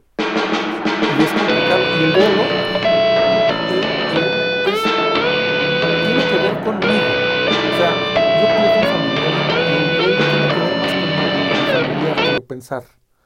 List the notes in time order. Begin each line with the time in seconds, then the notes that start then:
0.19 snare
0.36 snare
0.52 snare
0.85 snare
1.02 snare
1.19 snare
1.36 snare
1.49 B0 B1 B4, kick, floor tom
1.67 floor tom
2.15 D5
2.19 snare
2.33 floor tom
2.50 floor tom, mid tom
2.76 D5
2.83 E5, kick, floor tom
3.16 floor tom, mid tom
3.32 floor tom
3.49 A1 A2 D5, kick
3.82 D1 D2, kick, floor tom
3.99 mid tom
4.16 B4, kick, floor tom
4.33 floor tom
4.67 A4
4.85 snare
4.98 floor tom
5.15 D1 D2 B4, kick, floor tom, mid tom
5.49 floor tom
5.82 E1 E2, kick, floor tom, mid tom
5.99 floor tom
6.16 snare, mid tom
6.32 floor tom
6.48 muted distorted electric guitar stroke, muted picked electric bass stroke, floor tom
6.65 mid tom
6.82 B0 B1 B4, kick, floor tom
6.98 floor tom
7.48 D5, snare
7.65 floor tom
7.82 floor tom, mid tom
8.15 E5, kick, floor tom
8.50 floor tom, mid tom
8.66 floor tom
8.83 A1 A2 D5, kick
9.15 D1 D2, kick, floor tom
9.34 mid tom
9.50 E1 E2 B4, kick, floor tom
9.66 floor tom
10.00 B4
10.16 D1 D2, snare
10.34 floor tom
10.50 A1 A2 D5, kick, floor tom, mid tom
10.84 F#1 F#2, kick, floor tom
11.18 floor tom, mid tom
11.34 floor tom
11.51 D1 D2, snare, mid tom
11.67 floor tom
11.84 floor tom
12.01 mid tom
12.18 G1 G2 B4, kick, floor tom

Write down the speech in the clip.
Exacto. Y es complicado. Y el duelo eh, eh, es tiene que ver conmigo. O sea, yo pierdo un familiar y, el duelo tiene que ver más conmigo que con el familiar, quiero pensar.